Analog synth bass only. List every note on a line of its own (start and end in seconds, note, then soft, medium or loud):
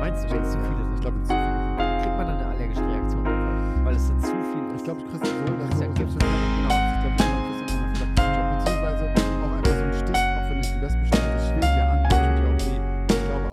0.00 1.74 F#1 medium
1.79 2.24 F1 medium
2.28 2.97 F1 medium
3.02 3.71 G#1 medium
3.75 4.21 C2 medium
6.21 6.91 G#1 medium
6.95 7.41 G#1 loud
7.69 9.61 F#1 medium
9.65 10.11 F#1 medium
10.15 10.84 F#1 medium
10.89 11.58 A#1 medium
11.63 12.57 C#2 medium
12.60 13.50 F#1 medium